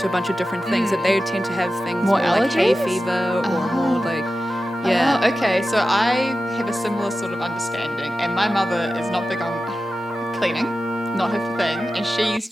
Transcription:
Already playing: A#2 A#3
0.03 C5
0.27 A#4
0.46 A#4 C5
0.62 D5 F5
0.73 C5
1.20 D5
1.44 A#4
1.64 C5 D5
1.80 D5
1.84 C5
1.91 A#4
2.15 D5
2.58 F5
2.62 D5
2.85 C5
3.09 A#4
3.30 A#4 C5
3.56 C5
3.67 D5
3.72 C5
3.83 A#4 C5
4.03 D5
4.26 A#4
4.50 C5
4.63 D5
4.67 C5
4.73 A#4
4.89 D#5
4.96 D5
5.40 F5
5.44 D5
5.67 C5
5.91 A#4
6.11 A#4 C5
6.63 C5
6.70 D5
6.76 C5
6.99 C5 D5
7.09 A#4
8.47 F5
8.52 D5
8.74 F5
8.87 F5 G5
8.97 D#5
9.22 D5
9.41 F5
9.45 D5
9.64 F5
9.68 C5
9.92 A#4
10.11 F5
10.15 D5
10.38 C5
10.50 C5 D5
10.60 A#4
11.32 D5
11.55 F5
11.76 D#5 G5
11.92 D#5 F5
12.03 D5
12.23 D5 F5

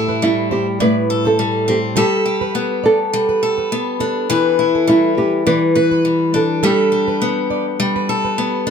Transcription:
Already playing: A2 G3 E4 A4
0.09 B4
0.22 G3 E4
0.51 G4 C5
0.80 A2 B4 D5
1.10 A4
1.25 A4 C5
1.39 G3
1.68 C4 G4
1.96 G3 G4 A4
2.26 G4
2.41 B4
2.55 B3
2.84 A4 D5
3.13 G3
3.29 B4
3.43 A4
3.58 B4
3.72 B3
4.00 D4 A4
4.30 E3 G4 B4
4.59 E4
4.75 A4
4.88 G3 E4
5.17 G4 B4
5.46 E3 B4 D5
5.75 B4
5.91 B4
6.05 G3
6.34 D4 A4
6.63 G3 G4 A4
6.92 G4
7.08 B4
7.22 B3
7.50 D5
7.80 G3
7.96 B4
8.09 A4
8.25 B4
8.38 B3
8.67 D4 A4

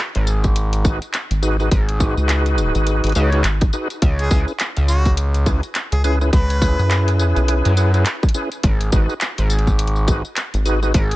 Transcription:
0.15 G#1, closed hi-hat
0.27 tambourine
0.44 kick, closed hi-hat, tambourine
0.56 closed hi-hat, tambourine
0.73 closed hi-hat, tambourine
0.85 D#4 F#4 G#4 B4, kick, cross-stick, tambourine
1.02 closed hi-hat, tambourine
1.14 clap, closed hi-hat, tambourine
1.31 G#1, closed hi-hat, tambourine
1.42 D#4 F#4 G#4 B4, tambourine
1.60 D#4 F#4 G#4 B4, cross-stick, tambourine
1.71 G#1, kick, closed hi-hat, tambourine
1.89 closed hi-hat, tambourine
2.00 D#4 F#4 G#4 B4, kick, tambourine
2.17 C#2, tambourine
2.29 clap, closed hi-hat, tambourine
2.46 closed hi-hat, tambourine
2.58 tambourine
2.75 G#1, closed hi-hat, tambourine
2.87 cross-stick, closed hi-hat, tambourine
3.04 G#1, closed hi-hat, tambourine
3.07 closed hi-hat
3.09 closed hi-hat
3.12 C#2 D#4 F#4 G#4 B4, closed hi-hat, tambourine
3.32 D#4 F#4 G#4 B4, closed hi-hat
3.44 G#1, clap, closed hi-hat, tambourine
3.61 kick, cross-stick, closed hi-hat, tambourine
3.73 D#4 F#4 G#4 B4, tambourine
3.90 closed hi-hat, tambourine
4.02 C#2, kick, closed hi-hat, tambourine
4.19 G#4, closed hi-hat, tambourine
4.31 C#2 C#4 E4 G#4 B4, kick, tambourine
4.48 tambourine
4.60 clap, closed hi-hat, tambourine
4.77 C#2, closed hi-hat, tambourine
4.88 F#4, tambourine
5.05 kick, closed hi-hat, tambourine
5.17 closed hi-hat, tambourine
5.34 closed hi-hat, tambourine
5.46 C#4 E4 G#4 B4, kick, cross-stick, tambourine
5.63 closed hi-hat, tambourine
5.75 clap, closed hi-hat, tambourine
5.92 C#2 G#4, closed hi-hat, tambourine
6.04 C#4 E4 G#4 B4, tambourine
6.21 C#4 E4 G#4 B4, cross-stick, tambourine
6.33 C#2 B4, kick, closed hi-hat, tambourine
6.50 closed hi-hat, tambourine
6.62 C#4 E4 G#4 B4, kick, tambourine
6.79 F#2, tambourine
6.91 clap, closed hi-hat, tambourine
7.08 closed hi-hat, tambourine
7.19 tambourine
7.36 B1, closed hi-hat, tambourine
7.48 cross-stick, closed hi-hat, tambourine
7.65 F#2, closed hi-hat, tambourine
7.77 C#4 E4 G#4 B4, tambourine
7.94 C#4 E4 G#4 B4, closed hi-hat, tambourine
8.06 clap, closed hi-hat, tambourine
8.23 kick, cross-stick, tambourine
8.29 closed hi-hat
8.34 C#4 E4 G#4 B4, tambourine
8.52 closed hi-hat, tambourine
8.63 G#1, kick, closed hi-hat, tambourine
8.81 closed hi-hat, tambourine
8.92 G#1 D#4 F#4 G#4 B4, kick, tambourine
9.09 tambourine
9.21 clap, closed hi-hat, tambourine
9.38 G#1, closed hi-hat, tambourine
9.50 tambourine
9.59 closed hi-hat
9.67 kick, tambourine
9.79 closed hi-hat, tambourine
9.87 closed hi-hat
9.96 tambourine
10.08 D#4 F#4 G#4 B4, kick, cross-stick, tambourine
10.25 tambourine
10.36 clap, closed hi-hat, tambourine
10.54 G#1, closed hi-hat, tambourine
10.65 D#4 F#4 G#4 B4, tambourine
10.83 D#4 F#4 G#4 B4, cross-stick, tambourine
10.94 G#1, kick, closed hi-hat, tambourine
11.11 closed hi-hat, tambourine

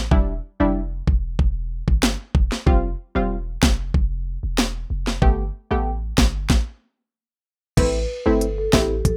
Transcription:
0.11 E1 G3 D4 E4, kick
0.60 F1 G3 D4 E4
1.07 E1, kick
1.39 E1, kick
1.88 G1, kick
2.03 snare
2.35 E1, kick
2.52 snare
2.66 F1 G3 C4 F4, kick
3.15 E1 G3 C4 F4
3.63 F1, kick, snare
3.94 F1, kick
4.43 E1
4.58 snare
4.90 F1
5.07 snare
5.22 G1 A3 B3 G4, kick
5.71 A1 A3 B3 G4
6.18 G1, kick, snare
6.50 kick, snare
7.77 A1 A3 C4 E4 B4, kick, closed hi-hat, crash
8.26 G1 A3 C4 E4 A4
8.41 closed hi-hat
8.58 A4
8.73 A1 A3 C4 E4 G4, kick, snare
9.05 A1 A4, kick, closed hi-hat

